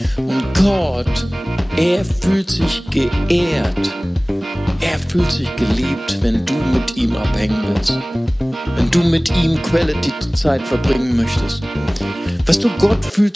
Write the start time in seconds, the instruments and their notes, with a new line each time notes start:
0.04 muted clean electric guitar stroke, muted picked electric bass stroke, kick, closed hi-hat
0.17 picked electric bass C3, muted clean electric guitar stroke, closed hi-hat
0.29 clean electric guitar G3 C4 D#4 A#4, open hi-hat
0.42 picked electric bass C2, clean electric guitar G3 C4 D#4 A#4, closed hi-hat
0.55 picked electric bass C2, muted clean electric guitar stroke, kick, snare, clap, closed hi-hat
0.67 clean electric guitar G3 C4 D#4 C5, closed hi-hat
0.80 picked electric bass E1, muted clean electric guitar stroke, open hi-hat
0.93 muted clean electric guitar stroke, closed hi-hat
1.06 picked electric bass F1, clean electric guitar A#3 D#4 F4 A#4, kick, closed hi-hat
1.19 muted clean electric guitar stroke, closed hi-hat
1.32 clean electric guitar A#3 D#4 F4 A#4, open hi-hat
1.44 picked electric bass A#1, clean electric guitar A#3 D#4 F4 A#4, closed hi-hat
1.57 muted clean electric guitar stroke, muted picked electric bass stroke, kick, snare, clap, closed hi-hat
1.70 picked electric bass F2, clean electric guitar A#3 D#4 F4 A#4, closed hi-hat
1.83 clean electric guitar A#3 D#4 F4 A#4, open hi-hat
1.96 picked electric bass A#1, muted clean electric guitar stroke, closed hi-hat
2.09 muted clean electric guitar stroke, muted picked electric bass stroke, kick, closed hi-hat
2.22 picked electric bass F2, clean electric guitar A#3 D#4 F4 A#4, closed hi-hat
2.36 open hi-hat
2.47 picked electric bass A#1, muted clean electric guitar stroke, closed hi-hat
2.60 clean electric guitar A#3 D#4 F4 A#4, kick, snare, clap, closed hi-hat
2.73 muted clean electric guitar stroke, closed hi-hat
2.86 picked electric bass F#1, muted clean electric guitar stroke, open hi-hat
2.98 clean electric guitar A#3 D#4 F4 A#4, closed hi-hat
3.11 picked electric bass G1, clean electric guitar G3 D4 F4 A#4, kick, closed hi-hat
3.25 muted clean electric guitar stroke, closed hi-hat
3.38 clean electric guitar G3 D4 F4 A#4, open hi-hat
3.51 picked electric bass D2, clean electric guitar G3 D4 F4 A#4, closed hi-hat
3.64 muted clean electric guitar stroke, muted picked electric bass stroke, kick, snare, clap, closed hi-hat
3.76 picked electric bass G2, clean electric guitar G3 D4 F4 A#4, closed hi-hat
3.89 clean electric guitar G3 D4 F4 A#4, open hi-hat
4.03 picked electric bass F2, muted clean electric guitar stroke, closed hi-hat
4.15 muted clean electric guitar stroke, muted picked electric bass stroke, kick, closed hi-hat
4.29 picked electric bass G2, muted clean electric guitar stroke, closed hi-hat
4.41 clean electric guitar G3 D4 F4 A#4, open hi-hat
4.54 picked electric bass G1, clean electric guitar G3 D4 F4 A#4, closed hi-hat
4.67 picked electric bass G1, muted clean electric guitar stroke, kick, snare, clap, closed hi-hat
4.80 clean electric guitar G3 D4 F4 C5, closed hi-hat
4.93 picked electric bass F1, muted clean electric guitar stroke, open hi-hat
5.06 muted clean electric guitar stroke, closed hi-hat
5.18 picked electric bass F1, clean electric guitar A#3 D#4 F4 A#4, kick, closed hi-hat
5.32 muted clean electric guitar stroke, closed hi-hat
5.44 clean electric guitar A#3 D#4 F4 A#4, open hi-hat
5.57 picked electric bass C2, clean electric guitar A#3 D#4 F4 A#4, closed hi-hat
5.70 muted clean electric guitar stroke, kick, snare, clap, closed hi-hat
5.83 picked electric bass F2, clean electric guitar A#3 D#4 F4 A#4, closed hi-hat
5.96 clean electric guitar A#3 D#4 F4 A#4, open hi-hat
6.09 picked electric bass G2, muted clean electric guitar stroke, closed hi-hat
6.21 muted clean electric guitar stroke, muted picked electric bass stroke, kick, closed hi-hat
6.34 picked electric bass F2, muted clean electric guitar stroke, closed hi-hat
6.47 clean electric guitar A#3 D#4 F4 A#4, open hi-hat
6.60 picked electric bass A#1, clean electric guitar A#3 D#4 F4 A#4, closed hi-hat
6.73 clean electric guitar A#3 D#4 F4 A#4, kick, snare, clap, closed hi-hat
6.86 muted clean electric guitar stroke, closed hi-hat
6.98 picked electric bass B1, muted clean electric guitar stroke, open hi-hat
7.10 clean electric guitar A#3 D#4 F4 A#4, closed hi-hat
7.24 picked electric bass C2, clean electric guitar A#3 D#4 G4 A#4, kick, closed hi-hat
7.37 muted clean electric guitar stroke, closed hi-hat
7.49 clean electric guitar A#3 D#4 G4 A#4, open hi-hat
7.62 picked electric bass G2, clean electric guitar A#3 D#4 G4 A#4, closed hi-hat
7.75 muted clean electric guitar stroke, muted picked electric bass stroke, kick, snare, clap, closed hi-hat
7.88 picked electric bass C3, clean electric guitar A#3 D#4 G4 A#4, closed hi-hat
8.00 clean electric guitar A#3 D#4 G4 A#4, open hi-hat
8.13 picked electric bass A#2, muted clean electric guitar stroke, closed hi-hat
8.26 muted clean electric guitar stroke, muted picked electric bass stroke, kick, closed hi-hat
8.40 picked electric bass C3, muted clean electric guitar stroke, closed hi-hat
8.52 clean electric guitar A#3 D#4 G4 A#4, open hi-hat
8.65 picked electric bass C2, clean electric guitar A#3 D#4 G4 A#4, closed hi-hat
8.79 picked electric bass C2, muted clean electric guitar stroke, kick, snare, clap, closed hi-hat
8.91 clean electric guitar A#3 D#4 G4 C5, closed hi-hat
9.04 picked electric bass E1, muted clean electric guitar stroke, open hi-hat
9.17 muted clean electric guitar stroke, closed hi-hat
9.29 picked electric bass F1, clean electric guitar A#3 D#4 F4 A#4, kick, closed hi-hat
9.43 muted clean electric guitar stroke, closed hi-hat
9.55 clean electric guitar A#3 D#4 F4 A#4, open hi-hat
9.68 picked electric bass A#1, clean electric guitar A#3 D#4 F4 A#4, closed hi-hat
9.81 muted clean electric guitar stroke, muted picked electric bass stroke, kick, snare, clap, closed hi-hat
9.94 picked electric bass F2, clean electric guitar A#3 D#4 F4 A#4, closed hi-hat
10.07 clean electric guitar A#3 D#4 F4 A#4, open hi-hat
10.20 picked electric bass A#1, muted clean electric guitar stroke, closed hi-hat
10.33 muted clean electric guitar stroke, muted picked electric bass stroke, kick, closed hi-hat
10.46 picked electric bass F2, muted clean electric guitar stroke, closed hi-hat
10.59 clean electric guitar A#3 D#4 F4 A#4, open hi-hat
10.71 picked electric bass A#1, clean electric guitar A#3 D#4 F4 A#4, closed hi-hat
10.84 clean electric guitar A#3 D#4 F4 A#4, kick, snare, clap, closed hi-hat
10.97 muted clean electric guitar stroke, closed hi-hat
11.11 picked electric bass F#1, muted clean electric guitar stroke, open hi-hat
11.23 clean electric guitar A#3 D#4 F4 A#4, closed hi-hat
11.36 picked electric bass G1, clean electric guitar A#3 D4 F4 A#4, kick, closed hi-hat
11.49 muted clean electric guitar stroke, closed hi-hat
11.62 clean electric guitar A#3 D4 F4 A#4, open hi-hat
11.75 picked electric bass D2, clean electric guitar A#3 D4 F4 A#4, closed hi-hat
11.87 muted clean electric guitar stroke, muted picked electric bass stroke, kick, snare, clap, closed hi-hat
12.01 picked electric bass G2, clean electric guitar A#3 D4 F4 A#4, closed hi-hat
12.14 clean electric guitar A#3 D4 F4 A#4, open hi-hat
12.26 picked electric bass F2, muted clean electric guitar stroke, closed hi-hat
12.39 muted clean electric guitar stroke, muted picked electric bass stroke, kick, closed hi-hat
12.52 picked electric bass G2, muted clean electric guitar stroke, closed hi-hat
12.64 clean electric guitar A#3 D4 F4 A#4, open hi-hat
12.77 picked electric bass G1, clean electric guitar A#3 D4 F4 A#4, closed hi-hat
12.90 picked electric bass G1, muted clean electric guitar stroke, kick, snare, clap, closed hi-hat
13.03 clean electric guitar A#3 D4 F4 C5, closed hi-hat